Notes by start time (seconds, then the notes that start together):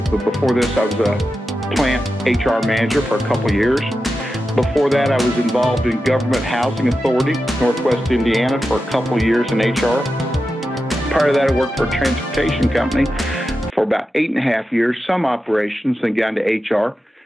Already playing: D3 A3 B3 G4
0.06 G1 D4 B4, kick, closed hi-hat
0.20 G3, closed hi-hat
0.34 G2, closed hi-hat, mid tom
0.48 G2 B3, closed hi-hat
0.63 G1 G3 B4, snare, clap, closed hi-hat
0.77 D4, closed hi-hat
0.91 G2 G3, closed hi-hat
1.06 G2 B3, closed hi-hat, mid tom
1.20 G1 A4, kick, closed hi-hat
1.34 G3, closed hi-hat
1.48 G2 B3 G4, closed hi-hat
1.63 G2 G3, closed hi-hat
1.77 G1 D4 D5, snare, clap, closed hi-hat
1.91 G3, closed hi-hat
2.06 G2, closed hi-hat
2.20 G2 B3, closed hi-hat
2.34 A1 B2 C3 E3 E4 F5, kick, closed hi-hat
2.49 C4, closed hi-hat
2.62 A2 E3 E5, closed hi-hat, mid tom
2.77 A2 B3, closed hi-hat
2.91 A1 C5, snare, clap, closed hi-hat
3.06 E3, closed hi-hat
3.20 A2 B3, closed hi-hat
3.34 A2 E3, closed hi-hat, mid tom
3.48 A1 C4 B4, kick, closed hi-hat
3.63 E3, closed hi-hat
3.77 A2, closed hi-hat
3.91 A2 B3, closed hi-hat
4.06 A1 E3, snare, clap, closed hi-hat
4.20 C4, closed hi-hat
4.34 A2 E3, closed hi-hat
4.48 A2 B3, closed hi-hat
4.63 A1 C4 E5, kick, closed hi-hat
4.77 E3, snare, closed hi-hat
4.91 A2 B3 D5, closed hi-hat, mid tom
5.05 A2 E3, closed hi-hat
5.20 A1 C4 E5, snare, clap, closed hi-hat
5.34 E3, closed hi-hat
5.48 A2 D5, closed hi-hat
5.63 A2 B3, closed hi-hat, mid tom
5.77 A1 E3, kick, closed hi-hat
5.91 C4, closed hi-hat
6.06 A2 E3, closed hi-hat
6.20 A2 B3, closed hi-hat
6.34 A1, snare, clap, closed hi-hat
6.48 E3, closed hi-hat
6.63 A2 B3, closed hi-hat
6.77 A2 E3, closed hi-hat
6.91 C2 D3 G3 D4 E5, kick, closed hi-hat
7.06 E3, closed hi-hat
7.20 C3 D5, closed hi-hat, mid tom
7.34 C3 C4, closed hi-hat
7.49 C2 E3 B4, snare, clap, closed hi-hat
7.63 D4, closed hi-hat
7.77 C3 E3, closed hi-hat
7.91 C3 C4, closed hi-hat, mid tom
8.06 C2 A4, kick, closed hi-hat
8.20 E3, closed hi-hat
8.34 C3 C4, closed hi-hat
8.48 C3 E3, closed hi-hat
8.63 C2 D4, snare, clap, closed hi-hat
8.77 E3, closed hi-hat
8.91 C3, closed hi-hat
9.06 C3 C4, closed hi-hat
9.20 C2 E3 B4, kick, closed hi-hat
9.34 D4, closed hi-hat
9.48 C3 E3, closed hi-hat, mid tom
9.63 C3 C4, closed hi-hat
9.77 C2 B4, snare, clap, closed hi-hat
9.91 E3, closed hi-hat
10.06 C3 C4, closed hi-hat
10.20 C3 E3, closed hi-hat, mid tom
10.34 C2 D4 A4, kick, closed hi-hat
10.48 E3, closed hi-hat
10.63 C3 G4, closed hi-hat
10.77 C3 C4, closed hi-hat
10.91 C2 E3 D5, snare, clap, closed hi-hat
11.06 D4, closed hi-hat
11.20 C3 E3, closed hi-hat
11.34 C3 C4, closed hi-hat
11.48 D2 A3 F4 G5, kick, closed hi-hat
11.63 F3, closed hi-hat
11.77 D1 C4 F5, closed hi-hat, mid tom
11.91 D1 F3, closed hi-hat
12.05 D2 D4 D5, snare, clap, closed hi-hat
12.20 F3, closed hi-hat
12.34 D1, closed hi-hat
12.49 D1 C4, closed hi-hat, mid tom
12.63 D2 F3 C5, kick, closed hi-hat
12.77 D4, closed hi-hat
12.91 D1 F3, closed hi-hat
13.06 D1 C4, closed hi-hat
13.20 D2, snare, clap, closed hi-hat
13.34 F3, closed hi-hat
13.48 D1 C4, closed hi-hat
13.63 D1 F3, closed hi-hat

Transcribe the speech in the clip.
Before this, I was a plant HR manager for a couple years. Before that, I was involved in Government Housing Authority, Northwest Indiana, for a couple years in HR. Part of that, I worked for a transportation company for about eight and a half years, some operations, then got into HR.